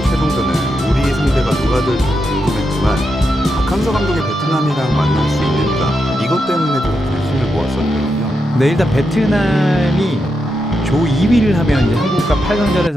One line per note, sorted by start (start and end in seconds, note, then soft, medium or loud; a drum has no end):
0.00 0.26 C2 medium
0.05 0.52 C3 medium
0.05 0.29 G3 medium
0.05 0.27 C4 medium
0.05 0.79 D5 medium
0.05 kick loud
0.05 closed hi-hat medium
0.05 tambourine medium
0.28 0.99 C2 medium
0.28 0.54 G3 soft
0.28 0.54 C4 medium
0.28 closed hi-hat medium
0.28 tambourine medium
0.53 1.00 C3 medium
0.53 1.02 G3 medium
0.53 1.02 C4 medium
0.53 snare loud
0.53 closed hi-hat medium
0.53 tambourine medium
0.78 1.02 E5 medium
0.78 closed hi-hat medium
0.91 kick medium
1.01 1.96 G1 medium
1.01 1.50 C3 medium
1.01 1.28 G3 medium
1.01 1.25 C4 loud
1.01 1.29 F5 medium
1.01 closed hi-hat medium
1.01 tambourine soft
1.26 1.52 G3 medium
1.26 1.52 C4 medium
1.26 kick medium
1.26 closed hi-hat medium
1.31 1.52 E5 medium
1.51 1.98 C3 medium
1.51 1.78 G3 medium
1.51 1.75 C4 medium
1.51 1.86 D5 medium
1.51 snare loud
1.51 closed hi-hat medium
1.51 tambourine medium
1.63 kick medium
1.75 2.01 G3 medium
1.75 1.99 C4 medium
1.75 closed hi-hat soft
1.75 tambourine medium
1.88 2.01 C5 medium
1.99 2.11 G1 medium
1.99 2.46 G2 medium
1.99 2.25 D3 medium
1.99 2.23 G3 loud
1.99 2.48 B4 medium
1.99 kick loud
1.99 closed hi-hat medium
1.99 tambourine medium
2.23 2.93 G1 medium
2.23 2.47 D3 soft
2.23 2.48 G3 medium
2.23 closed hi-hat medium
2.23 tambourine medium
2.47 2.95 G2 medium
2.47 2.95 D3 medium
2.47 2.96 G3 medium
2.47 2.86 C5 medium
2.47 snare loud
2.47 closed hi-hat medium
2.47 tambourine medium
2.73 closed hi-hat medium
2.73 tambourine soft
2.85 2.97 D5 medium
2.85 kick medium
2.95 3.90 C2 medium
2.95 3.43 C3 medium
2.95 3.22 G3 medium
2.95 3.20 C4 medium
2.95 3.49 E5 medium
2.95 closed hi-hat medium
2.95 tambourine soft
3.21 3.44 G3 soft
3.21 3.45 C4 medium
3.21 kick medium
3.21 closed hi-hat medium
3.21 tambourine medium
3.44 3.92 C3 medium
3.44 3.70 G3 medium
3.44 3.68 C4 medium
3.44 snare loud
3.44 closed hi-hat medium
3.44 tambourine medium
3.49 3.66 D5 medium
3.58 kick medium
3.69 3.93 G3 medium
3.69 3.92 C4 medium
3.69 snare medium
3.69 tambourine medium
3.81 snare medium
3.92 4.16 G1 medium
3.92 4.40 G2 medium
3.92 4.19 D3 medium
3.92 4.17 G3 loud
3.92 4.19 F5 loud
4.18 4.41 D3 medium
4.18 4.44 G3 medium
4.18 4.64 D5 loud
4.42 4.91 G2 medium
4.42 4.66 D3 medium
4.42 4.64 G3 medium
4.65 5.39 D3 medium
4.65 5.40 G3 medium
4.71 4.94 C5 medium
4.91 5.13 D2 loud
4.96 5.16 B4 medium
5.15 5.37 D2 medium
5.15 5.67 C5 medium
5.38 5.61 D2 loud
5.38 5.86 G2 medium
5.38 5.64 D3 medium
5.38 5.62 G3 medium
5.62 5.85 B1 medium
5.62 5.87 D3 medium
5.62 5.86 G3 medium
5.67 5.90 D5 medium
5.87 6.09 C2 loud
5.87 6.35 C3 medium
5.87 6.12 G3 loud
5.87 6.11 C4 loud
5.91 6.82 E5 medium
6.11 6.37 G3 medium
6.11 6.39 C4 medium
6.37 6.85 C3 medium
6.37 6.61 G3 medium
6.37 6.60 C4 medium
6.61 7.32 G3 medium
6.61 7.34 C4 medium
6.84 7.07 G1 loud
7.09 7.31 G1 loud
7.33 7.55 G1 medium
7.33 7.80 C3 medium
7.33 7.57 G3 medium
7.33 7.56 C4 medium
7.56 7.79 C2 medium
7.56 7.81 G3 medium
7.56 7.82 C4 medium
7.81 8.27 D2 loud
7.81 8.04 D2 loud
7.81 8.05 A2 loud
7.81 8.04 D3 loud
8.04 8.28 A2 medium
8.04 8.30 D3 medium
8.28 9.26 D2 medium
8.28 8.54 A2 medium
8.28 8.53 D3 medium
8.53 9.26 A2 medium
8.53 9.27 D3 medium
8.78 9.00 A1 loud
9.04 9.26 A1 loud
9.26 9.49 A1 loud
9.26 9.73 D2 medium
9.26 9.52 A2 medium
9.26 9.50 D3 loud
9.51 9.74 A2 medium
9.51 9.74 D3 medium
9.51 9.75 D3 medium
9.74 10.23 D2 medium
9.74 9.97 D2 loud
9.74 10.01 A2 medium
9.74 9.98 D3 loud
10.00 10.24 A2 medium
10.00 10.24 D3 medium
10.24 10.73 D2 medium
10.24 10.49 A2 medium
10.24 10.46 D3 medium
10.47 11.19 A2 medium
10.47 11.20 D3 medium
10.72 10.94 A1 loud
10.96 11.19 A1 medium
11.19 11.43 F1 medium
11.19 11.67 D2 medium
11.19 11.45 A2 medium
11.19 11.43 D3 medium
11.44 11.67 G1 medium
11.44 11.69 A2 medium
11.44 11.68 D3 medium
11.69 11.92 G1 medium
11.69 12.17 G2 medium
11.69 11.94 D3 loud
11.69 11.92 G3 loud
11.69 kick loud
11.69 ride medium
11.75 11.81 F5 medium
11.81 kick medium
11.93 12.18 D3 medium
11.93 12.20 G3 medium
11.93 12.45 D5 medium
11.93 ride medium
11.93 tambourine medium
12.18 12.67 G2 medium
12.18 12.44 D3 medium
12.18 12.42 G3 medium
12.18 snare loud
12.18 ride loud
12.18 tambourine medium
12.30 kick medium
12.42 12.87 D3 medium
12.42 12.87 G3 medium
12.42 12.87 C5 medium
12.42 ride medium
12.66 12.87 D2 loud
12.66 ride medium
12.66 tambourine medium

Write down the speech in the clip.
최종전은 우리 상대가 누가 될지도 궁금했지만 박항서 감독의 베트남이랑 만날 수 있는가 이것 때문에도 더 관심을 모았었거든요. 네, 일단 베트남이 조 2위를 하면 이제 한국과 8강전에서